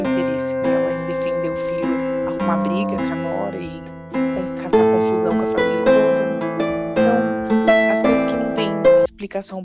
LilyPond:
<<
  \new Staff \with { instrumentName = "Clarinet" } { \time 4/4 \key c \major \tempo 4 = 52 c''2. r4 | \key a \minor r1 | }
  \new Staff \with { instrumentName = "Nylon-string guitar" } { \time 4/4 \key c \major << { r1 | \key a \minor a'8. b'16 \tuplet 3/2 { c''4 d''8 c''4 e''8 } d''8. c''16 | } \\ { c8 <e c'>4 <e c'>8 g,8 <e c'>4 <e c'>8 | a,8 a8 <e c'>8 e8 a,8 a8 <e c'>8 e8 | } >> }
>>